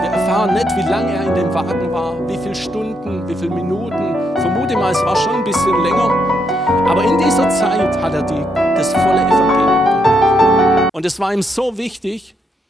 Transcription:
Already playing: B1 F#3 D4 F#4 D5 F#5 A5
0.13 F#3 D4 F#4 E5
0.30 F#5
0.48 E2 G5
0.67 F#5
0.86 E3 C#4 G4 E5
1.26 F#2 E3 A#3 G4 C#5
1.71 B1 B4
2.19 D3 B3 F#4
2.64 D3 B3 F#4
3.06 F#2
3.50 D3 B3 F#4
3.91 D3 B3 E4 F#4 E5
4.14 D4 D5
4.36 B0 B1 F#4 F#5
4.56 F#4 F#5
4.75 D3 B3 F#4 B4 B5
4.94 D5 D6
5.14 A4 A5
5.33 B4 B5
5.54 F#1 F#2 C#5 C#6
5.73 B4 B5
5.91 D3 B3 F#4 C#5 C#6
6.10 B4 B5
6.29 B4 B5
6.49 F#4 F#5
6.67 F#1 F#2 A#4 A#5
6.85 B4 B5
7.04 F#3 C#4 E4 A#4 A#5
7.23 F#4 F#5
7.42 E4 E5
7.61 F#4 F#5
7.79 B0 B1 D4 D5
8.19 F#3 B3 D4
8.56 E4 E5
8.75 D4 D5
8.94 F#1 F#2 F#4 F#5
9.12 F#4 F#5
9.31 F#3 A3 C#4 A4 A5
9.49 C#5 C#6
9.68 F#4 F#5
9.86 G4 G5
10.04 C#1 C#2 A4 A5
10.22 G4 G5
10.39 F#3 A3 C#4 A4 A5
10.59 F#4 F#5
10.77 F#4 F#5

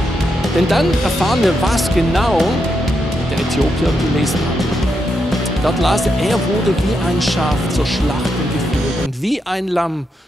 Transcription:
Already playing: E1 E2 B2 E3 G#5
0.19 E1 B2 E3, kick, ride
0.43 E1 E2 B2 E3 B4, snare, ride
0.68 E1 B2 E3, ride
0.92 E1 E2 B2 E3 C#5, kick, crash
1.17 E1 B2 E3, ride
1.40 E1 E2 B2 E3 D5, ride
1.44 snare
1.66 E1 B2 E3 E5, kick, ride
1.90 E1 E2 B2 E3, kick, ride
2.12 E1 B2 E3, kick, ride
2.37 E1 E2 B2 E3, snare, ride
2.62 E1 B2 E3, ride
2.86 D2 E2 B2 E3, kick, ride
3.11 E1 B2 E3, ride
3.35 E1 E2 B2 E3, snare, ride
3.61 E1 B2 E3, kick, ride
3.84 E1 E2 B2 E3, kick, snare
3.98 snare
4.09 E1 B2 E3
4.22 snare
4.32 E1 E2 B2 E3, snare
4.58 E1 B2 E3, snare
4.72 snare
4.81 B1 B2 F#3 B3, kick, open hi-hat
4.86 D5
5.07 B1, open hi-hat
5.30 B1 B2 F#3 B3, snare, open hi-hat
5.56 A1 F#5, kick, open hi-hat
5.79 B1 B2 F#3 B3 E5, kick, open hi-hat
6.04 B1 F#3 B3, kick, open hi-hat
6.29 B1 B2 F#3 B3 D5, snare, open hi-hat
6.52 A1 C#5, open hi-hat
6.77 B1 B2 F#3 B3, kick, open hi-hat
7.01 B1, open hi-hat
7.26 B1 B2 F#3 B3, snare, open hi-hat
7.51 A1, kick, open hi-hat
7.74 B1 B2 F#3 B3, kick, open hi-hat
7.99 B1 F#3 B3, kick, open hi-hat
8.24 B1 B2 F#3 B3, snare, open hi-hat
8.49 A1, open hi-hat
8.72 A1 A2 E3 A3 B4, kick, crash
8.97 A1, open hi-hat

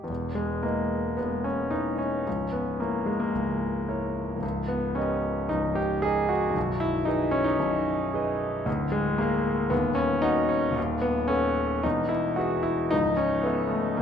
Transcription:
Already playing: G#4
0.04 E2
0.09 E1
0.35 G#3
0.63 A#3 E4 B4 D#5
1.17 E1 E2 B3
1.44 C#4
1.71 D#4 E4 B4 D#5
1.98 C#4
2.27 C#1 C#2
2.52 B3
2.80 A#3 E4 A#4 C#5
3.06 G#3
3.20 A#3
3.34 C#1 C#2
3.88 E4 A#4 C#5
4.36 C#1
4.42 C#2
4.68 B3
4.95 C#4 G4 A#4 D#5
5.49 C#1 C#2 D#4
5.75 G4
6.02 G4 G#4 A#4 D#5
6.29 F#4
6.50 B0
6.57 B1
6.80 E4
7.05 D#4 G#4 B4 D#5
7.31 C#4
7.44 D#4
7.59 B0 B1
8.14 G#4 B4 D#5
8.66 D1 D2
8.92 G#3
9.18 A#3 G#4 A#4 F5
9.70 D#1 D#2 B3
9.95 C#4
10.22 D#4 F#4 A#4 F#5
10.49 C#4
10.71 D#1
10.76 D#2
11.01 B3
11.28 C#4 A4 B4 F#5
11.83 E1 E2 D#4
12.09 E4
12.36 F#4 G#4 B4 E5
12.63 E4
12.91 C#1 C#2 D#4
13.17 C#4
13.43 B3 A4 C#5 E5
13.69 A3
13.97 A#3

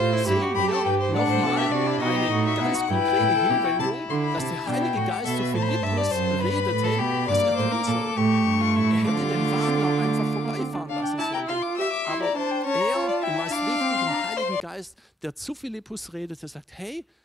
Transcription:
Already playing: A2 F4 C5
0.12 E4
0.27 G2 E4 G4
0.42 F#4
0.56 F#2 G4 B5
0.71 A4 A5
0.85 G2 B4 G5
1.00 C5
1.14 A2 D4 D5 F#5
1.30 C5
1.43 B2 A4
1.57 G4 E5
1.71 C3 F#4 D5
1.86 E4
2.01 B2 D#4 F#4 D#5
2.16 G4
2.31 A2 F#4
2.46 F#4 E5
2.60 B2 E4 F#5
2.74 F#4
2.90 G2 E4 B4 G5
3.20 A2
3.35 A4
3.50 B2 G4
3.64 F#4
3.79 C3 E4 A5
4.09 D3 C6
4.24 B5
4.38 C3 A5
4.67 B2 D4 G5
4.82 E4
4.96 A2 F#4
5.10 G4 F#5
5.25 B2 A4 E5
5.39 B4
5.54 A2 C5 A5
5.62 B5
5.69 A5
5.83 G2 E5
5.98 D5
6.11 F#2 C5
6.41 G2 B4 B5
6.71 A2
6.84 A4
6.99 B2 G4
7.28 G2 A#3 D5 D6
7.57 A2 C5
7.72 A#4
7.87 A#2 A4
8.16 A2 A3 G4 C#6
8.46 G2
8.61 F4
8.76 A2 E4
9.06 D3 F3 F4 D6
9.22 G3
9.37 A3
9.52 A#3
9.67 C4
9.82 D4
9.97 A3
10.44 A#3
10.59 C4
10.73 D4
10.88 D4 F5
11.03 G5
11.18 E4 A5
11.33 G5 A#5
11.48 F4 F5 C6
11.62 D6
11.78 G4 E5 E6
11.93 D6
12.06 E4 C6
12.22 D5 A#5
12.35 D4 C5 A5
12.51 G5
12.65 C#4 C#5 A5
12.80 A#5
12.94 F4 A5
13.08 D5 A5
13.22 E4 E5 G5
13.37 A5
13.51 D4 F5 D6
13.80 C4
13.95 C6
14.09 D4 A#5
14.24 A5
14.37 C5 C6
14.52 D5

